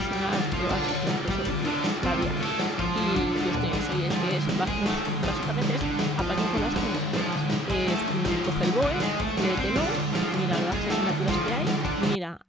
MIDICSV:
0, 0, Header, 1, 5, 480
1, 0, Start_track
1, 0, Key_signature, -1, "minor"
1, 0, Tempo, 377358
1, 909, Time_signature, 4, 2, 24, 8
1, 15464, End_track
2, 0, Start_track
2, 0, Title_t, "Transistor combo organ"
2, 0, Program_c, 0, 18
2, 0, Note_on_c, 0, 65, 93
2, 0, Note_on_c, 0, 69, 80
2, 0, Note_on_c, 0, 74, 90
2, 0, Note_on_c, 0, 77, 75
2, 146, Note_off_c, 0, 77, 0
2, 177, Note_on_c, 0, 81, 65
2, 254, Note_off_c, 0, 65, 0
2, 258, Note_off_c, 0, 74, 0
2, 260, Note_off_c, 0, 69, 0
2, 398, Note_off_c, 0, 81, 0
2, 413, Note_on_c, 0, 65, 75
2, 413, Note_on_c, 0, 81, 71
2, 418, Note_on_c, 0, 69, 72
2, 418, Note_on_c, 0, 74, 90
2, 644, Note_off_c, 0, 81, 0
2, 646, Note_on_c, 0, 84, 68
2, 752, Note_off_c, 0, 65, 0
2, 754, Note_off_c, 0, 69, 0
2, 755, Note_off_c, 0, 74, 0
2, 879, Note_off_c, 0, 84, 0
2, 880, Note_on_c, 0, 65, 105
2, 886, Note_on_c, 0, 69, 101
2, 894, Note_on_c, 0, 74, 114
2, 1225, Note_off_c, 0, 65, 0
2, 1228, Note_off_c, 0, 69, 0
2, 1232, Note_off_c, 0, 74, 0
2, 1367, Note_on_c, 0, 65, 91
2, 1374, Note_on_c, 0, 74, 90
2, 1386, Note_on_c, 0, 69, 82
2, 1709, Note_off_c, 0, 65, 0
2, 1712, Note_off_c, 0, 74, 0
2, 1718, Note_off_c, 0, 69, 0
2, 1833, Note_on_c, 0, 74, 97
2, 1848, Note_on_c, 0, 65, 85
2, 1848, Note_on_c, 0, 69, 81
2, 2181, Note_off_c, 0, 74, 0
2, 2189, Note_off_c, 0, 65, 0
2, 2189, Note_off_c, 0, 69, 0
2, 2329, Note_on_c, 0, 69, 70
2, 2332, Note_on_c, 0, 65, 73
2, 2339, Note_on_c, 0, 74, 95
2, 2669, Note_off_c, 0, 69, 0
2, 2671, Note_off_c, 0, 65, 0
2, 2674, Note_off_c, 0, 74, 0
2, 2747, Note_on_c, 0, 65, 107
2, 2754, Note_on_c, 0, 69, 90
2, 2780, Note_on_c, 0, 74, 109
2, 3118, Note_off_c, 0, 65, 0
2, 3122, Note_off_c, 0, 69, 0
2, 3135, Note_off_c, 0, 74, 0
2, 3269, Note_on_c, 0, 69, 81
2, 3276, Note_on_c, 0, 65, 86
2, 3289, Note_on_c, 0, 74, 95
2, 3620, Note_off_c, 0, 69, 0
2, 3623, Note_off_c, 0, 65, 0
2, 3630, Note_off_c, 0, 74, 0
2, 3744, Note_on_c, 0, 69, 83
2, 3753, Note_on_c, 0, 65, 85
2, 3756, Note_on_c, 0, 74, 91
2, 4098, Note_off_c, 0, 69, 0
2, 4102, Note_off_c, 0, 65, 0
2, 4104, Note_off_c, 0, 74, 0
2, 4216, Note_on_c, 0, 65, 77
2, 4217, Note_on_c, 0, 74, 87
2, 4221, Note_on_c, 0, 69, 74
2, 4574, Note_off_c, 0, 65, 0
2, 4575, Note_off_c, 0, 74, 0
2, 4577, Note_off_c, 0, 69, 0
2, 12403, Note_on_c, 0, 69, 91
2, 12407, Note_on_c, 0, 65, 110
2, 12414, Note_on_c, 0, 74, 113
2, 12750, Note_off_c, 0, 69, 0
2, 12752, Note_off_c, 0, 65, 0
2, 12755, Note_off_c, 0, 74, 0
2, 12889, Note_on_c, 0, 65, 88
2, 12904, Note_on_c, 0, 74, 97
2, 12912, Note_on_c, 0, 69, 84
2, 13232, Note_off_c, 0, 65, 0
2, 13240, Note_off_c, 0, 74, 0
2, 13244, Note_off_c, 0, 69, 0
2, 13374, Note_on_c, 0, 69, 78
2, 13382, Note_on_c, 0, 65, 85
2, 13393, Note_on_c, 0, 74, 98
2, 13714, Note_off_c, 0, 69, 0
2, 13718, Note_off_c, 0, 65, 0
2, 13724, Note_off_c, 0, 74, 0
2, 13862, Note_on_c, 0, 65, 79
2, 13865, Note_on_c, 0, 74, 97
2, 13873, Note_on_c, 0, 69, 76
2, 14198, Note_off_c, 0, 65, 0
2, 14199, Note_off_c, 0, 74, 0
2, 14203, Note_off_c, 0, 69, 0
2, 14342, Note_on_c, 0, 65, 92
2, 14352, Note_on_c, 0, 69, 95
2, 14358, Note_on_c, 0, 74, 111
2, 14677, Note_off_c, 0, 65, 0
2, 14682, Note_off_c, 0, 69, 0
2, 14685, Note_off_c, 0, 74, 0
2, 14813, Note_on_c, 0, 65, 86
2, 14848, Note_on_c, 0, 69, 82
2, 14859, Note_on_c, 0, 74, 99
2, 15152, Note_off_c, 0, 65, 0
2, 15169, Note_off_c, 0, 69, 0
2, 15175, Note_off_c, 0, 74, 0
2, 15334, Note_on_c, 0, 69, 85
2, 15338, Note_on_c, 0, 65, 95
2, 15342, Note_on_c, 0, 74, 97
2, 15464, Note_off_c, 0, 65, 0
2, 15464, Note_off_c, 0, 69, 0
2, 15464, Note_off_c, 0, 74, 0
2, 15464, End_track
3, 0, Start_track
3, 0, Title_t, "Distorted electric guitar"
3, 0, Program_c, 1, 30
3, 0, Note_on_c, 1, 55, 101
3, 0, Note_on_c, 1, 67, 105
3, 416, Note_off_c, 1, 55, 0
3, 425, Note_off_c, 1, 67, 0
3, 439, Note_on_c, 1, 50, 72
3, 626, Note_off_c, 1, 50, 0
3, 678, Note_on_c, 1, 53, 86
3, 680, Note_on_c, 1, 65, 106
3, 901, Note_off_c, 1, 53, 0
3, 906, Note_on_c, 1, 50, 98
3, 907, Note_off_c, 1, 65, 0
3, 913, Note_on_c, 1, 62, 105
3, 1135, Note_off_c, 1, 50, 0
3, 1143, Note_off_c, 1, 62, 0
3, 1151, Note_on_c, 1, 50, 74
3, 1341, Note_off_c, 1, 50, 0
3, 1634, Note_on_c, 1, 55, 89
3, 1654, Note_on_c, 1, 67, 109
3, 1863, Note_off_c, 1, 55, 0
3, 1873, Note_off_c, 1, 67, 0
3, 1884, Note_on_c, 1, 50, 79
3, 2067, Note_off_c, 1, 50, 0
3, 2100, Note_on_c, 1, 50, 96
3, 2125, Note_on_c, 1, 62, 116
3, 2336, Note_off_c, 1, 50, 0
3, 2348, Note_off_c, 1, 62, 0
3, 2584, Note_on_c, 1, 48, 89
3, 2590, Note_on_c, 1, 60, 102
3, 2818, Note_off_c, 1, 48, 0
3, 2821, Note_off_c, 1, 60, 0
3, 2829, Note_on_c, 1, 50, 75
3, 3020, Note_off_c, 1, 50, 0
3, 3058, Note_on_c, 1, 57, 97
3, 3070, Note_on_c, 1, 69, 103
3, 3295, Note_off_c, 1, 57, 0
3, 3301, Note_off_c, 1, 69, 0
3, 3533, Note_on_c, 1, 53, 100
3, 3554, Note_on_c, 1, 65, 108
3, 4001, Note_off_c, 1, 53, 0
3, 4006, Note_on_c, 1, 50, 98
3, 4014, Note_off_c, 1, 65, 0
3, 4019, Note_on_c, 1, 62, 101
3, 4717, Note_off_c, 1, 50, 0
3, 4726, Note_off_c, 1, 62, 0
3, 4732, Note_on_c, 1, 50, 83
3, 4742, Note_on_c, 1, 62, 87
3, 4962, Note_off_c, 1, 50, 0
3, 4978, Note_on_c, 1, 50, 73
3, 4979, Note_off_c, 1, 62, 0
3, 5176, Note_off_c, 1, 50, 0
3, 5224, Note_on_c, 1, 53, 82
3, 5230, Note_on_c, 1, 65, 90
3, 5448, Note_off_c, 1, 53, 0
3, 5453, Note_on_c, 1, 50, 78
3, 5463, Note_off_c, 1, 65, 0
3, 5654, Note_off_c, 1, 50, 0
3, 5951, Note_on_c, 1, 56, 97
3, 5953, Note_on_c, 1, 68, 112
3, 6176, Note_off_c, 1, 56, 0
3, 6181, Note_on_c, 1, 57, 84
3, 6186, Note_off_c, 1, 68, 0
3, 6205, Note_on_c, 1, 69, 97
3, 6420, Note_off_c, 1, 57, 0
3, 6431, Note_on_c, 1, 50, 67
3, 6432, Note_off_c, 1, 69, 0
3, 6625, Note_off_c, 1, 50, 0
3, 6661, Note_on_c, 1, 53, 94
3, 6679, Note_on_c, 1, 65, 105
3, 6898, Note_off_c, 1, 53, 0
3, 6904, Note_on_c, 1, 50, 72
3, 6910, Note_off_c, 1, 65, 0
3, 7101, Note_off_c, 1, 50, 0
3, 7156, Note_on_c, 1, 50, 70
3, 7348, Note_off_c, 1, 50, 0
3, 7400, Note_on_c, 1, 50, 100
3, 7405, Note_on_c, 1, 62, 110
3, 7631, Note_off_c, 1, 50, 0
3, 7633, Note_off_c, 1, 62, 0
3, 7655, Note_on_c, 1, 50, 78
3, 7838, Note_off_c, 1, 50, 0
3, 7885, Note_on_c, 1, 53, 94
3, 7891, Note_on_c, 1, 65, 110
3, 8340, Note_off_c, 1, 53, 0
3, 8345, Note_on_c, 1, 50, 92
3, 8356, Note_off_c, 1, 65, 0
3, 8361, Note_on_c, 1, 62, 97
3, 8561, Note_off_c, 1, 50, 0
3, 8575, Note_off_c, 1, 62, 0
3, 8576, Note_on_c, 1, 50, 99
3, 8590, Note_on_c, 1, 62, 97
3, 8820, Note_off_c, 1, 50, 0
3, 8827, Note_off_c, 1, 62, 0
3, 8842, Note_on_c, 1, 50, 75
3, 9031, Note_off_c, 1, 50, 0
3, 9078, Note_on_c, 1, 53, 86
3, 9094, Note_on_c, 1, 65, 90
3, 9311, Note_off_c, 1, 53, 0
3, 9319, Note_off_c, 1, 65, 0
3, 9342, Note_on_c, 1, 50, 77
3, 9522, Note_off_c, 1, 50, 0
3, 9788, Note_on_c, 1, 56, 96
3, 9803, Note_on_c, 1, 68, 98
3, 10013, Note_off_c, 1, 56, 0
3, 10018, Note_on_c, 1, 57, 81
3, 10026, Note_off_c, 1, 68, 0
3, 10031, Note_on_c, 1, 69, 97
3, 10260, Note_off_c, 1, 57, 0
3, 10267, Note_off_c, 1, 69, 0
3, 10274, Note_on_c, 1, 50, 77
3, 10467, Note_off_c, 1, 50, 0
3, 10508, Note_on_c, 1, 53, 91
3, 10531, Note_on_c, 1, 65, 102
3, 10743, Note_off_c, 1, 53, 0
3, 10748, Note_on_c, 1, 50, 75
3, 10757, Note_off_c, 1, 65, 0
3, 10944, Note_off_c, 1, 50, 0
3, 10991, Note_on_c, 1, 50, 65
3, 11186, Note_off_c, 1, 50, 0
3, 11210, Note_on_c, 1, 50, 89
3, 11225, Note_on_c, 1, 62, 93
3, 11455, Note_off_c, 1, 50, 0
3, 11463, Note_off_c, 1, 62, 0
3, 11463, Note_on_c, 1, 56, 100
3, 11474, Note_on_c, 1, 68, 101
3, 11702, Note_off_c, 1, 56, 0
3, 11708, Note_off_c, 1, 68, 0
3, 11716, Note_on_c, 1, 57, 94
3, 11732, Note_on_c, 1, 69, 99
3, 11948, Note_off_c, 1, 57, 0
3, 11956, Note_off_c, 1, 69, 0
3, 11956, Note_on_c, 1, 50, 85
3, 11968, Note_on_c, 1, 62, 87
3, 12184, Note_on_c, 1, 60, 78
3, 12188, Note_off_c, 1, 50, 0
3, 12194, Note_off_c, 1, 62, 0
3, 12197, Note_on_c, 1, 72, 100
3, 12418, Note_on_c, 1, 50, 105
3, 12422, Note_off_c, 1, 60, 0
3, 12425, Note_on_c, 1, 62, 102
3, 12428, Note_off_c, 1, 72, 0
3, 12648, Note_off_c, 1, 50, 0
3, 12662, Note_off_c, 1, 62, 0
3, 12663, Note_on_c, 1, 50, 76
3, 12860, Note_off_c, 1, 50, 0
3, 12879, Note_on_c, 1, 53, 88
3, 12890, Note_on_c, 1, 65, 103
3, 13128, Note_off_c, 1, 53, 0
3, 13133, Note_on_c, 1, 50, 73
3, 13134, Note_off_c, 1, 65, 0
3, 13335, Note_off_c, 1, 50, 0
3, 13629, Note_on_c, 1, 56, 101
3, 13643, Note_on_c, 1, 68, 94
3, 13863, Note_off_c, 1, 56, 0
3, 13870, Note_off_c, 1, 68, 0
3, 13872, Note_on_c, 1, 57, 85
3, 13885, Note_on_c, 1, 69, 95
3, 14104, Note_off_c, 1, 57, 0
3, 14110, Note_off_c, 1, 69, 0
3, 14112, Note_on_c, 1, 50, 72
3, 14303, Note_off_c, 1, 50, 0
3, 14350, Note_on_c, 1, 53, 86
3, 14358, Note_on_c, 1, 65, 111
3, 14569, Note_off_c, 1, 53, 0
3, 14574, Note_on_c, 1, 50, 83
3, 14587, Note_off_c, 1, 65, 0
3, 14773, Note_off_c, 1, 50, 0
3, 14802, Note_on_c, 1, 50, 70
3, 15007, Note_off_c, 1, 50, 0
3, 15054, Note_on_c, 1, 50, 94
3, 15062, Note_on_c, 1, 62, 115
3, 15281, Note_off_c, 1, 50, 0
3, 15296, Note_on_c, 1, 50, 74
3, 15297, Note_off_c, 1, 62, 0
3, 15464, Note_off_c, 1, 50, 0
3, 15464, End_track
4, 0, Start_track
4, 0, Title_t, "Muted distorted electric guitar strokes"
4, 1398, Note_on_c, 9, 29, 55
4, 1525, Note_off_c, 9, 29, 0
4, 2368, Note_on_c, 9, 29, 53
4, 2495, Note_off_c, 9, 29, 0
4, 5688, Note_on_c, 9, 29, 59
4, 5815, Note_off_c, 9, 29, 0
4, 9575, Note_on_c, 9, 29, 60
4, 9702, Note_off_c, 9, 29, 0
4, 13364, Note_on_c, 9, 29, 58
4, 13491, Note_off_c, 9, 29, 0
4, 15464, End_track
5, 0, Start_track
5, 0, Title_t, "Drums"
5, 166, Note_on_c, 9, 51, 77
5, 293, Note_off_c, 9, 51, 0
5, 418, Note_on_c, 9, 38, 113
5, 419, Note_on_c, 9, 51, 107
5, 545, Note_off_c, 9, 38, 0
5, 546, Note_off_c, 9, 51, 0
5, 654, Note_on_c, 9, 51, 78
5, 662, Note_on_c, 9, 36, 113
5, 781, Note_off_c, 9, 51, 0
5, 789, Note_off_c, 9, 36, 0
5, 880, Note_on_c, 9, 49, 100
5, 899, Note_on_c, 9, 36, 111
5, 1007, Note_off_c, 9, 49, 0
5, 1026, Note_off_c, 9, 36, 0
5, 1127, Note_on_c, 9, 51, 90
5, 1255, Note_off_c, 9, 51, 0
5, 1360, Note_on_c, 9, 38, 103
5, 1361, Note_on_c, 9, 51, 98
5, 1487, Note_off_c, 9, 38, 0
5, 1488, Note_off_c, 9, 51, 0
5, 1621, Note_on_c, 9, 51, 82
5, 1625, Note_on_c, 9, 36, 111
5, 1748, Note_off_c, 9, 51, 0
5, 1753, Note_off_c, 9, 36, 0
5, 1844, Note_on_c, 9, 51, 116
5, 1863, Note_on_c, 9, 36, 94
5, 1972, Note_off_c, 9, 51, 0
5, 1990, Note_off_c, 9, 36, 0
5, 2096, Note_on_c, 9, 51, 87
5, 2223, Note_off_c, 9, 51, 0
5, 2342, Note_on_c, 9, 38, 112
5, 2344, Note_on_c, 9, 51, 107
5, 2469, Note_off_c, 9, 38, 0
5, 2471, Note_off_c, 9, 51, 0
5, 2580, Note_on_c, 9, 51, 83
5, 2586, Note_on_c, 9, 36, 103
5, 2708, Note_off_c, 9, 51, 0
5, 2713, Note_off_c, 9, 36, 0
5, 2827, Note_on_c, 9, 51, 110
5, 2828, Note_on_c, 9, 36, 87
5, 2954, Note_off_c, 9, 51, 0
5, 2955, Note_off_c, 9, 36, 0
5, 3084, Note_on_c, 9, 51, 92
5, 3211, Note_off_c, 9, 51, 0
5, 3300, Note_on_c, 9, 38, 99
5, 3301, Note_on_c, 9, 51, 98
5, 3427, Note_off_c, 9, 38, 0
5, 3429, Note_off_c, 9, 51, 0
5, 3549, Note_on_c, 9, 36, 111
5, 3549, Note_on_c, 9, 51, 79
5, 3676, Note_off_c, 9, 51, 0
5, 3677, Note_off_c, 9, 36, 0
5, 3782, Note_on_c, 9, 51, 105
5, 3909, Note_off_c, 9, 51, 0
5, 4021, Note_on_c, 9, 51, 70
5, 4025, Note_on_c, 9, 36, 108
5, 4148, Note_off_c, 9, 51, 0
5, 4152, Note_off_c, 9, 36, 0
5, 4273, Note_on_c, 9, 38, 71
5, 4400, Note_off_c, 9, 38, 0
5, 4509, Note_on_c, 9, 43, 90
5, 4636, Note_off_c, 9, 43, 0
5, 4746, Note_on_c, 9, 36, 103
5, 4748, Note_on_c, 9, 38, 110
5, 4749, Note_on_c, 9, 51, 110
5, 4874, Note_off_c, 9, 36, 0
5, 4875, Note_off_c, 9, 38, 0
5, 4876, Note_off_c, 9, 51, 0
5, 4983, Note_on_c, 9, 51, 87
5, 5111, Note_off_c, 9, 51, 0
5, 5220, Note_on_c, 9, 38, 114
5, 5221, Note_on_c, 9, 51, 106
5, 5347, Note_off_c, 9, 38, 0
5, 5349, Note_off_c, 9, 51, 0
5, 5477, Note_on_c, 9, 51, 85
5, 5604, Note_off_c, 9, 51, 0
5, 5710, Note_on_c, 9, 38, 109
5, 5712, Note_on_c, 9, 51, 106
5, 5837, Note_off_c, 9, 38, 0
5, 5839, Note_off_c, 9, 51, 0
5, 5942, Note_on_c, 9, 51, 81
5, 5946, Note_on_c, 9, 36, 113
5, 6069, Note_off_c, 9, 51, 0
5, 6073, Note_off_c, 9, 36, 0
5, 6180, Note_on_c, 9, 38, 121
5, 6182, Note_on_c, 9, 51, 103
5, 6308, Note_off_c, 9, 38, 0
5, 6309, Note_off_c, 9, 51, 0
5, 6424, Note_on_c, 9, 51, 76
5, 6551, Note_off_c, 9, 51, 0
5, 6652, Note_on_c, 9, 38, 118
5, 6653, Note_on_c, 9, 51, 106
5, 6666, Note_on_c, 9, 36, 111
5, 6779, Note_off_c, 9, 38, 0
5, 6780, Note_off_c, 9, 51, 0
5, 6793, Note_off_c, 9, 36, 0
5, 6902, Note_on_c, 9, 51, 87
5, 7029, Note_off_c, 9, 51, 0
5, 7143, Note_on_c, 9, 38, 117
5, 7145, Note_on_c, 9, 51, 99
5, 7271, Note_off_c, 9, 38, 0
5, 7272, Note_off_c, 9, 51, 0
5, 7386, Note_on_c, 9, 51, 79
5, 7390, Note_on_c, 9, 36, 112
5, 7513, Note_off_c, 9, 51, 0
5, 7517, Note_off_c, 9, 36, 0
5, 7618, Note_on_c, 9, 38, 116
5, 7619, Note_on_c, 9, 51, 107
5, 7745, Note_off_c, 9, 38, 0
5, 7746, Note_off_c, 9, 51, 0
5, 7869, Note_on_c, 9, 51, 79
5, 7875, Note_on_c, 9, 36, 112
5, 7997, Note_off_c, 9, 51, 0
5, 8002, Note_off_c, 9, 36, 0
5, 8110, Note_on_c, 9, 38, 126
5, 8111, Note_on_c, 9, 51, 107
5, 8237, Note_off_c, 9, 38, 0
5, 8238, Note_off_c, 9, 51, 0
5, 8360, Note_on_c, 9, 36, 96
5, 8368, Note_on_c, 9, 51, 74
5, 8488, Note_off_c, 9, 36, 0
5, 8495, Note_off_c, 9, 51, 0
5, 8598, Note_on_c, 9, 38, 110
5, 8599, Note_on_c, 9, 36, 109
5, 8599, Note_on_c, 9, 49, 108
5, 8725, Note_off_c, 9, 38, 0
5, 8726, Note_off_c, 9, 36, 0
5, 8726, Note_off_c, 9, 49, 0
5, 8832, Note_on_c, 9, 51, 84
5, 8960, Note_off_c, 9, 51, 0
5, 9074, Note_on_c, 9, 38, 103
5, 9076, Note_on_c, 9, 51, 102
5, 9202, Note_off_c, 9, 38, 0
5, 9203, Note_off_c, 9, 51, 0
5, 9313, Note_on_c, 9, 51, 83
5, 9440, Note_off_c, 9, 51, 0
5, 9536, Note_on_c, 9, 38, 104
5, 9537, Note_on_c, 9, 51, 107
5, 9663, Note_off_c, 9, 38, 0
5, 9664, Note_off_c, 9, 51, 0
5, 9791, Note_on_c, 9, 36, 109
5, 9799, Note_on_c, 9, 51, 80
5, 9918, Note_off_c, 9, 36, 0
5, 9926, Note_off_c, 9, 51, 0
5, 10023, Note_on_c, 9, 38, 124
5, 10024, Note_on_c, 9, 51, 107
5, 10150, Note_off_c, 9, 38, 0
5, 10151, Note_off_c, 9, 51, 0
5, 10273, Note_on_c, 9, 51, 77
5, 10400, Note_off_c, 9, 51, 0
5, 10493, Note_on_c, 9, 38, 126
5, 10494, Note_on_c, 9, 51, 108
5, 10503, Note_on_c, 9, 36, 100
5, 10620, Note_off_c, 9, 38, 0
5, 10621, Note_off_c, 9, 51, 0
5, 10630, Note_off_c, 9, 36, 0
5, 10741, Note_on_c, 9, 51, 87
5, 10868, Note_off_c, 9, 51, 0
5, 10979, Note_on_c, 9, 38, 115
5, 10980, Note_on_c, 9, 51, 97
5, 11106, Note_off_c, 9, 38, 0
5, 11107, Note_off_c, 9, 51, 0
5, 11221, Note_on_c, 9, 51, 79
5, 11225, Note_on_c, 9, 36, 113
5, 11349, Note_off_c, 9, 51, 0
5, 11352, Note_off_c, 9, 36, 0
5, 11450, Note_on_c, 9, 38, 116
5, 11451, Note_on_c, 9, 51, 97
5, 11577, Note_off_c, 9, 38, 0
5, 11578, Note_off_c, 9, 51, 0
5, 11696, Note_on_c, 9, 51, 79
5, 11700, Note_on_c, 9, 36, 111
5, 11823, Note_off_c, 9, 51, 0
5, 11827, Note_off_c, 9, 36, 0
5, 11922, Note_on_c, 9, 38, 118
5, 11924, Note_on_c, 9, 51, 114
5, 12050, Note_off_c, 9, 38, 0
5, 12051, Note_off_c, 9, 51, 0
5, 12176, Note_on_c, 9, 51, 71
5, 12179, Note_on_c, 9, 36, 101
5, 12303, Note_off_c, 9, 51, 0
5, 12306, Note_off_c, 9, 36, 0
5, 12411, Note_on_c, 9, 38, 116
5, 12412, Note_on_c, 9, 57, 109
5, 12419, Note_on_c, 9, 36, 105
5, 12538, Note_off_c, 9, 38, 0
5, 12539, Note_off_c, 9, 57, 0
5, 12546, Note_off_c, 9, 36, 0
5, 12651, Note_on_c, 9, 51, 82
5, 12779, Note_off_c, 9, 51, 0
5, 12913, Note_on_c, 9, 38, 117
5, 12914, Note_on_c, 9, 51, 103
5, 13040, Note_off_c, 9, 38, 0
5, 13041, Note_off_c, 9, 51, 0
5, 13149, Note_on_c, 9, 51, 82
5, 13276, Note_off_c, 9, 51, 0
5, 13396, Note_on_c, 9, 38, 122
5, 13397, Note_on_c, 9, 51, 104
5, 13523, Note_off_c, 9, 38, 0
5, 13524, Note_off_c, 9, 51, 0
5, 13637, Note_on_c, 9, 36, 107
5, 13641, Note_on_c, 9, 51, 88
5, 13764, Note_off_c, 9, 36, 0
5, 13768, Note_off_c, 9, 51, 0
5, 13866, Note_on_c, 9, 38, 121
5, 13867, Note_on_c, 9, 51, 109
5, 13993, Note_off_c, 9, 38, 0
5, 13994, Note_off_c, 9, 51, 0
5, 14107, Note_on_c, 9, 51, 81
5, 14234, Note_off_c, 9, 51, 0
5, 14344, Note_on_c, 9, 38, 120
5, 14345, Note_on_c, 9, 51, 103
5, 14351, Note_on_c, 9, 36, 109
5, 14471, Note_off_c, 9, 38, 0
5, 14473, Note_off_c, 9, 51, 0
5, 14478, Note_off_c, 9, 36, 0
5, 14600, Note_on_c, 9, 51, 93
5, 14727, Note_off_c, 9, 51, 0
5, 14841, Note_on_c, 9, 38, 113
5, 14842, Note_on_c, 9, 51, 99
5, 14968, Note_off_c, 9, 38, 0
5, 14970, Note_off_c, 9, 51, 0
5, 15070, Note_on_c, 9, 36, 112
5, 15079, Note_on_c, 9, 51, 85
5, 15198, Note_off_c, 9, 36, 0
5, 15206, Note_off_c, 9, 51, 0
5, 15303, Note_on_c, 9, 38, 118
5, 15304, Note_on_c, 9, 51, 107
5, 15430, Note_off_c, 9, 38, 0
5, 15432, Note_off_c, 9, 51, 0
5, 15464, End_track
0, 0, End_of_file